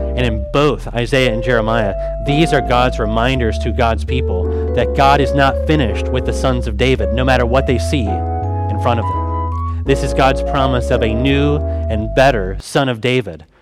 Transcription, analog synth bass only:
0, 0, Header, 1, 2, 480
1, 0, Start_track
1, 0, Tempo, 722892
1, 789, Time_signature, 4, 2, 24, 8
1, 8368, End_track
2, 0, Start_track
2, 0, Title_t, "Analog synth bass"
2, 0, Program_c, 0, 38
2, 0, Note_on_c, 0, 36, 103
2, 285, Note_off_c, 0, 36, 0
2, 308, Note_on_c, 0, 28, 95
2, 765, Note_off_c, 0, 28, 0
2, 789, Note_on_c, 0, 29, 110
2, 1245, Note_off_c, 0, 29, 0
2, 1266, Note_on_c, 0, 31, 85
2, 1724, Note_off_c, 0, 31, 0
2, 1746, Note_on_c, 0, 33, 99
2, 2204, Note_off_c, 0, 33, 0
2, 2230, Note_on_c, 0, 38, 93
2, 2686, Note_off_c, 0, 38, 0
2, 2708, Note_on_c, 0, 39, 111
2, 3165, Note_off_c, 0, 39, 0
2, 3188, Note_on_c, 0, 37, 94
2, 3645, Note_off_c, 0, 37, 0
2, 3667, Note_on_c, 0, 38, 98
2, 4124, Note_off_c, 0, 38, 0
2, 4145, Note_on_c, 0, 36, 96
2, 4603, Note_off_c, 0, 36, 0
2, 4627, Note_on_c, 0, 37, 109
2, 5084, Note_off_c, 0, 37, 0
2, 5110, Note_on_c, 0, 40, 90
2, 5566, Note_off_c, 0, 40, 0
2, 5589, Note_on_c, 0, 42, 90
2, 6045, Note_off_c, 0, 42, 0
2, 6066, Note_on_c, 0, 40, 87
2, 6524, Note_off_c, 0, 40, 0
2, 6543, Note_on_c, 0, 34, 112
2, 7002, Note_off_c, 0, 34, 0
2, 7025, Note_on_c, 0, 37, 92
2, 7483, Note_off_c, 0, 37, 0
2, 7504, Note_on_c, 0, 39, 104
2, 7963, Note_off_c, 0, 39, 0
2, 7985, Note_on_c, 0, 31, 92
2, 8368, Note_off_c, 0, 31, 0
2, 8368, End_track
0, 0, End_of_file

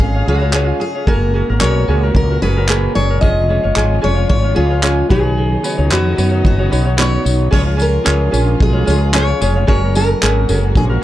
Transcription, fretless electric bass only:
0, 0, Header, 1, 2, 480
1, 0, Start_track
1, 0, Tempo, 538117
1, 954, Time_signature, 4, 2, 24, 8
1, 9841, End_track
2, 0, Start_track
2, 0, Title_t, "Fretless electric bass"
2, 0, Program_c, 0, 35
2, 0, Note_on_c, 0, 32, 84
2, 189, Note_off_c, 0, 32, 0
2, 244, Note_on_c, 0, 37, 88
2, 633, Note_off_c, 0, 37, 0
2, 955, Note_on_c, 0, 30, 95
2, 1260, Note_off_c, 0, 30, 0
2, 1334, Note_on_c, 0, 32, 77
2, 1420, Note_off_c, 0, 32, 0
2, 1443, Note_on_c, 0, 35, 89
2, 1636, Note_off_c, 0, 35, 0
2, 1677, Note_on_c, 0, 37, 82
2, 1873, Note_off_c, 0, 37, 0
2, 1915, Note_on_c, 0, 37, 87
2, 2112, Note_off_c, 0, 37, 0
2, 2160, Note_on_c, 0, 30, 79
2, 2552, Note_off_c, 0, 30, 0
2, 2641, Note_on_c, 0, 30, 77
2, 2836, Note_off_c, 0, 30, 0
2, 2879, Note_on_c, 0, 29, 92
2, 3183, Note_off_c, 0, 29, 0
2, 3252, Note_on_c, 0, 30, 78
2, 3339, Note_off_c, 0, 30, 0
2, 3355, Note_on_c, 0, 32, 79
2, 3552, Note_off_c, 0, 32, 0
2, 3603, Note_on_c, 0, 29, 82
2, 3797, Note_off_c, 0, 29, 0
2, 3835, Note_on_c, 0, 32, 90
2, 4032, Note_off_c, 0, 32, 0
2, 4080, Note_on_c, 0, 37, 93
2, 4472, Note_off_c, 0, 37, 0
2, 4558, Note_on_c, 0, 35, 94
2, 4951, Note_off_c, 0, 35, 0
2, 5159, Note_on_c, 0, 37, 85
2, 5252, Note_off_c, 0, 37, 0
2, 5271, Note_on_c, 0, 41, 80
2, 5470, Note_off_c, 0, 41, 0
2, 5513, Note_on_c, 0, 42, 73
2, 5711, Note_off_c, 0, 42, 0
2, 5751, Note_on_c, 0, 30, 94
2, 5950, Note_off_c, 0, 30, 0
2, 5998, Note_on_c, 0, 35, 91
2, 6390, Note_off_c, 0, 35, 0
2, 6470, Note_on_c, 0, 35, 80
2, 6669, Note_off_c, 0, 35, 0
2, 6716, Note_on_c, 0, 37, 102
2, 7109, Note_off_c, 0, 37, 0
2, 7193, Note_on_c, 0, 37, 81
2, 7391, Note_off_c, 0, 37, 0
2, 7430, Note_on_c, 0, 34, 81
2, 7629, Note_off_c, 0, 34, 0
2, 7677, Note_on_c, 0, 35, 94
2, 7873, Note_off_c, 0, 35, 0
2, 7916, Note_on_c, 0, 37, 88
2, 8309, Note_off_c, 0, 37, 0
2, 8398, Note_on_c, 0, 29, 84
2, 8593, Note_off_c, 0, 29, 0
2, 8638, Note_on_c, 0, 30, 98
2, 9030, Note_off_c, 0, 30, 0
2, 9121, Note_on_c, 0, 32, 78
2, 9314, Note_off_c, 0, 32, 0
2, 9358, Note_on_c, 0, 30, 79
2, 9553, Note_off_c, 0, 30, 0
2, 9596, Note_on_c, 0, 34, 90
2, 9791, Note_off_c, 0, 34, 0
2, 9841, End_track
0, 0, End_of_file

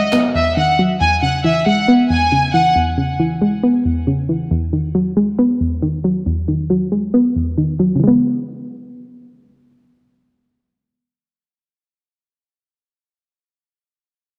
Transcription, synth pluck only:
0, 0, Header, 1, 2, 480
1, 0, Start_track
1, 0, Key_signature, 4, "major"
1, 0, Tempo, 437956
1, 1101, Time_signature, 4, 2, 24, 8
1, 15769, End_track
2, 0, Start_track
2, 0, Title_t, "Synth pluck"
2, 0, Program_c, 0, 84
2, 0, Note_on_c, 0, 40, 96
2, 0, Note_on_c, 0, 51, 84
2, 0, Note_on_c, 0, 54, 92
2, 0, Note_on_c, 0, 56, 78
2, 142, Note_on_c, 0, 59, 93
2, 370, Note_off_c, 0, 40, 0
2, 383, Note_on_c, 0, 40, 78
2, 609, Note_off_c, 0, 51, 0
2, 623, Note_on_c, 0, 51, 83
2, 850, Note_off_c, 0, 54, 0
2, 863, Note_on_c, 0, 54, 84
2, 1088, Note_off_c, 0, 40, 0
2, 1101, Note_on_c, 0, 40, 92
2, 1102, Note_off_c, 0, 51, 0
2, 1102, Note_off_c, 0, 54, 0
2, 1102, Note_off_c, 0, 56, 0
2, 1102, Note_off_c, 0, 59, 0
2, 1341, Note_on_c, 0, 49, 72
2, 1581, Note_on_c, 0, 52, 85
2, 1821, Note_on_c, 0, 56, 88
2, 2061, Note_on_c, 0, 59, 102
2, 2289, Note_off_c, 0, 40, 0
2, 2302, Note_on_c, 0, 40, 82
2, 2528, Note_off_c, 0, 49, 0
2, 2541, Note_on_c, 0, 49, 83
2, 2768, Note_off_c, 0, 52, 0
2, 2781, Note_on_c, 0, 52, 86
2, 3007, Note_off_c, 0, 40, 0
2, 3021, Note_on_c, 0, 40, 101
2, 3022, Note_off_c, 0, 56, 0
2, 3248, Note_off_c, 0, 49, 0
2, 3261, Note_off_c, 0, 59, 0
2, 3261, Note_on_c, 0, 49, 79
2, 3489, Note_off_c, 0, 52, 0
2, 3502, Note_on_c, 0, 52, 95
2, 3741, Note_on_c, 0, 56, 82
2, 3981, Note_on_c, 0, 59, 99
2, 4207, Note_off_c, 0, 40, 0
2, 4221, Note_on_c, 0, 40, 75
2, 4448, Note_off_c, 0, 49, 0
2, 4461, Note_on_c, 0, 49, 88
2, 4688, Note_off_c, 0, 52, 0
2, 4701, Note_on_c, 0, 52, 82
2, 4929, Note_off_c, 0, 40, 0
2, 4941, Note_off_c, 0, 49, 0
2, 4941, Note_off_c, 0, 52, 0
2, 4941, Note_off_c, 0, 56, 0
2, 4942, Note_off_c, 0, 59, 0
2, 4942, Note_on_c, 0, 40, 103
2, 5182, Note_on_c, 0, 51, 78
2, 5422, Note_on_c, 0, 54, 86
2, 5662, Note_on_c, 0, 56, 83
2, 5902, Note_on_c, 0, 59, 100
2, 6129, Note_off_c, 0, 40, 0
2, 6142, Note_on_c, 0, 40, 80
2, 6369, Note_off_c, 0, 51, 0
2, 6382, Note_on_c, 0, 51, 83
2, 6609, Note_off_c, 0, 54, 0
2, 6622, Note_on_c, 0, 54, 81
2, 6849, Note_off_c, 0, 40, 0
2, 6862, Note_off_c, 0, 56, 0
2, 6862, Note_on_c, 0, 40, 92
2, 7089, Note_off_c, 0, 51, 0
2, 7102, Note_off_c, 0, 59, 0
2, 7102, Note_on_c, 0, 51, 82
2, 7329, Note_off_c, 0, 54, 0
2, 7342, Note_on_c, 0, 54, 90
2, 7581, Note_on_c, 0, 56, 78
2, 7822, Note_on_c, 0, 59, 92
2, 8049, Note_off_c, 0, 40, 0
2, 8062, Note_on_c, 0, 40, 75
2, 8289, Note_off_c, 0, 51, 0
2, 8302, Note_on_c, 0, 51, 83
2, 8528, Note_off_c, 0, 54, 0
2, 8541, Note_on_c, 0, 54, 88
2, 8717, Note_on_c, 0, 49, 84
2, 8761, Note_on_c, 0, 52, 78
2, 8781, Note_off_c, 0, 54, 0
2, 8781, Note_off_c, 0, 56, 0
2, 8782, Note_off_c, 0, 40, 0
2, 8782, Note_off_c, 0, 51, 0
2, 8782, Note_off_c, 0, 59, 0
2, 8805, Note_on_c, 0, 56, 79
2, 8849, Note_on_c, 0, 59, 95
2, 13068, Note_off_c, 0, 49, 0
2, 13111, Note_off_c, 0, 52, 0
2, 13155, Note_off_c, 0, 56, 0
2, 13199, Note_off_c, 0, 59, 0
2, 15769, End_track
0, 0, End_of_file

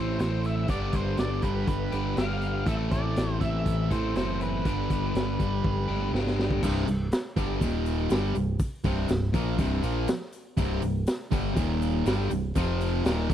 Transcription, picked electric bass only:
0, 0, Header, 1, 2, 480
1, 0, Start_track
1, 0, Key_signature, 0, "major"
1, 0, Tempo, 494234
1, 671, Time_signature, 4, 2, 24, 8
1, 12953, End_track
2, 0, Start_track
2, 0, Title_t, "Picked electric bass"
2, 0, Program_c, 0, 34
2, 0, Note_on_c, 0, 33, 70
2, 170, Note_off_c, 0, 33, 0
2, 185, Note_on_c, 0, 33, 86
2, 634, Note_off_c, 0, 33, 0
2, 667, Note_on_c, 0, 31, 82
2, 892, Note_off_c, 0, 31, 0
2, 906, Note_on_c, 0, 31, 89
2, 1132, Note_off_c, 0, 31, 0
2, 1146, Note_on_c, 0, 31, 86
2, 1372, Note_off_c, 0, 31, 0
2, 1385, Note_on_c, 0, 31, 80
2, 1611, Note_off_c, 0, 31, 0
2, 1624, Note_on_c, 0, 31, 78
2, 1851, Note_off_c, 0, 31, 0
2, 1868, Note_on_c, 0, 31, 82
2, 2093, Note_off_c, 0, 31, 0
2, 2111, Note_on_c, 0, 31, 91
2, 2558, Note_off_c, 0, 31, 0
2, 2588, Note_on_c, 0, 33, 83
2, 2814, Note_off_c, 0, 33, 0
2, 2829, Note_on_c, 0, 33, 80
2, 3055, Note_off_c, 0, 33, 0
2, 3078, Note_on_c, 0, 33, 84
2, 3300, Note_off_c, 0, 33, 0
2, 3311, Note_on_c, 0, 33, 82
2, 3536, Note_off_c, 0, 33, 0
2, 3551, Note_on_c, 0, 33, 86
2, 3776, Note_off_c, 0, 33, 0
2, 3794, Note_on_c, 0, 33, 84
2, 4018, Note_off_c, 0, 33, 0
2, 4044, Note_on_c, 0, 30, 89
2, 4486, Note_off_c, 0, 30, 0
2, 4518, Note_on_c, 0, 31, 83
2, 4740, Note_off_c, 0, 31, 0
2, 4759, Note_on_c, 0, 31, 86
2, 4981, Note_off_c, 0, 31, 0
2, 4999, Note_on_c, 0, 31, 83
2, 5221, Note_off_c, 0, 31, 0
2, 5240, Note_on_c, 0, 31, 77
2, 5461, Note_off_c, 0, 31, 0
2, 5479, Note_on_c, 0, 31, 84
2, 5701, Note_off_c, 0, 31, 0
2, 5720, Note_on_c, 0, 31, 75
2, 5941, Note_off_c, 0, 31, 0
2, 5952, Note_on_c, 0, 31, 83
2, 6399, Note_off_c, 0, 31, 0
2, 6437, Note_on_c, 0, 24, 90
2, 6660, Note_off_c, 0, 24, 0
2, 6679, Note_on_c, 0, 24, 77
2, 6901, Note_off_c, 0, 24, 0
2, 7151, Note_on_c, 0, 31, 91
2, 7376, Note_off_c, 0, 31, 0
2, 7395, Note_on_c, 0, 27, 101
2, 7840, Note_off_c, 0, 27, 0
2, 7871, Note_on_c, 0, 31, 94
2, 8096, Note_off_c, 0, 31, 0
2, 8108, Note_on_c, 0, 24, 79
2, 8333, Note_off_c, 0, 24, 0
2, 8587, Note_on_c, 0, 24, 94
2, 8812, Note_off_c, 0, 24, 0
2, 8823, Note_on_c, 0, 24, 83
2, 9050, Note_off_c, 0, 24, 0
2, 9070, Note_on_c, 0, 34, 90
2, 9294, Note_off_c, 0, 34, 0
2, 9313, Note_on_c, 0, 24, 93
2, 9535, Note_off_c, 0, 24, 0
2, 9545, Note_on_c, 0, 34, 89
2, 9771, Note_off_c, 0, 34, 0
2, 10266, Note_on_c, 0, 24, 90
2, 10491, Note_off_c, 0, 24, 0
2, 10510, Note_on_c, 0, 24, 87
2, 10733, Note_off_c, 0, 24, 0
2, 10994, Note_on_c, 0, 31, 85
2, 11215, Note_off_c, 0, 31, 0
2, 11232, Note_on_c, 0, 27, 98
2, 11677, Note_off_c, 0, 27, 0
2, 11711, Note_on_c, 0, 31, 91
2, 11934, Note_off_c, 0, 31, 0
2, 11951, Note_on_c, 0, 24, 73
2, 12173, Note_off_c, 0, 24, 0
2, 12193, Note_on_c, 0, 29, 85
2, 12638, Note_off_c, 0, 29, 0
2, 12670, Note_on_c, 0, 27, 90
2, 12893, Note_off_c, 0, 27, 0
2, 12914, Note_on_c, 0, 30, 89
2, 12953, Note_off_c, 0, 30, 0
2, 12953, End_track
0, 0, End_of_file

